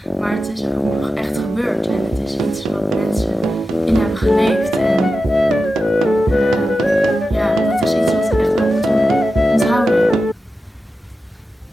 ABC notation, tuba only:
X:1
M:2/4
L:1/8
Q:1/4=116
K:F#m
V:1 name="Tuba" clef=bass
F,,,2 C,,2 | D,,2 A,,,2 | C,,2 G,,,2 | A,,,2 E,,2 |
F,,2 C,,2 | D,,2 A,,,2 | C,,2 G,,,2 | A,,,2 E,,2 |
F,,,2 C,,2 | D,,2 A,,,2 |]